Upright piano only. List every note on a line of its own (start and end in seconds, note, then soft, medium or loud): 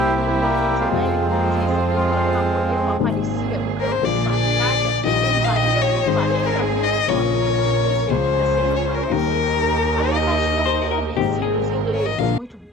0.00 0.87 C2 medium
0.00 0.87 C3 medium
0.00 0.87 G3 soft
0.00 0.87 A#3 soft
0.00 0.88 E4 medium
0.90 2.90 F2 medium
0.90 2.89 C3 medium
0.90 2.90 F3 medium
0.90 2.90 G#3 medium
0.90 2.90 F4 medium
2.98 3.98 G#1 medium
2.98 3.98 G#2 medium
2.98 3.97 C3 soft
2.98 3.97 G#3 medium
2.98 3.98 A#3 medium
2.98 3.99 D#4 medium
4.01 5.00 A#1 medium
4.01 5.00 A#2 medium
4.01 4.99 D3 medium
4.01 5.00 G#3 soft
4.01 5.01 A#3 soft
4.05 5.01 F4 medium
5.04 6.02 A#1 medium
5.04 6.02 A#2 medium
5.04 6.01 D#3 medium
5.04 6.02 G3 medium
5.04 6.03 A#3 medium
5.04 6.03 F4 medium
6.05 7.04 G#1 medium
6.05 7.04 G#2 medium
6.05 7.03 D#3 soft
6.05 7.04 G#3 soft
6.05 7.05 C4 medium
6.10 7.05 G#4 medium
7.08 8.06 A#1 medium
7.08 8.06 A#2 medium
7.08 8.05 C#3 medium
7.08 8.05 F3 medium
7.08 8.06 A#3 medium
7.08 8.07 F4 medium
8.09 9.07 C#2 medium
8.09 8.10 C#3 medium
8.09 9.07 C#3 medium
8.09 9.06 F3 medium
8.09 9.07 G#3 medium
8.13 9.08 F4 medium
9.10 11.07 D#2 medium
9.10 9.11 D#3 medium
9.10 11.07 D#3 medium
9.10 11.07 G3 soft
9.10 11.07 A#3 medium
9.10 11.08 G4 medium
11.16 12.15 G#1 medium
11.16 12.15 G#2 medium
11.16 12.14 C3 soft
11.16 12.14 G#3 soft
11.16 12.15 A#3 soft
11.20 12.16 D#4 medium
12.18 12.38 A#1 medium
12.18 12.38 A#2 medium
12.18 12.38 D3 medium
12.18 12.38 G#3 soft
12.18 12.38 A#3 soft
12.18 12.38 F4 medium